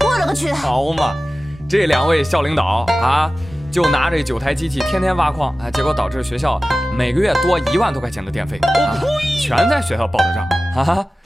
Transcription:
0.01 D2 D5
0.64 D2
0.97 D2 D5
1.60 D2
1.92 F2 D#5
2.56 F2
2.87 F2 A#4 F5
3.51 D2
3.83 C2 C5
4.47 C2
4.79 C2 D#5
5.42 C2
5.74 C2 D#5
6.38 C2
6.62 A#4
6.70 C2 C5
7.32 C2 C5
7.64 D2 D5
8.28 D2
8.60 D2 F5
8.68 G5
8.75 F5
9.23 D2
9.55 F2 F5
10.18 F2 G5
10.50 F2 G#5

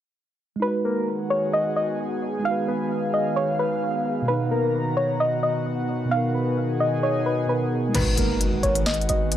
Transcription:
0.56 G#3 D#4
0.62 D#3 B3 F#4 G#4 B4
0.68 B4
0.85 A#4
1.30 C#5
1.53 D#5
1.76 D#5
2.39 G#3 D#4
2.45 F#4 F5
2.51 B4
2.68 B4
3.14 D#5
3.36 C#5
3.59 B4
4.22 B2
4.26 B3 D#4 F#4 B4 A#5
4.34 B4
4.51 A#4
4.97 C#5
5.20 D#5
5.43 D#5
6.05 B2 B3
6.11 D#4 G#4 F5
6.17 A#4
6.34 B4
6.80 D#5
7.03 C#5 D#5
7.26 B4
7.46 B2 B3 D#4 B4
7.52 A#4
7.89 G#3 D#4
7.95 G#1 G#2 B2 D#3 G#3 B3 F#4 B4, closed hi-hat, crash, impact
8.01 B4
8.17 G#1 A#4, closed hi-hat
8.41 closed hi-hat
8.63 G#1 C#5, closed hi-hat
8.75 closed hi-hat
8.86 D#5, snare, closed hi-hat
8.94 closed hi-hat
9.01 closed hi-hat
9.09 G#1 D#5, closed hi-hat
9.32 closed hi-hat

